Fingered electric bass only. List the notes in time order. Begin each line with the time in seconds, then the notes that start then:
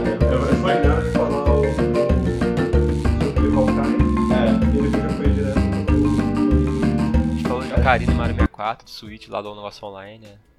0.21 D2
0.53 D2
0.84 A#1
1.47 D2
1.78 D2
2.10 A#1
2.74 D2
3.05 G1
3.36 F1
3.99 C2
4.31 C2
4.63 C2
5.25 G2
5.57 G2
5.88 G1
6.51 D2
6.82 D2
7.14 D#2
7.77 A#1
7.92 A1
8.09 G1
8.24 F1
8.40 F2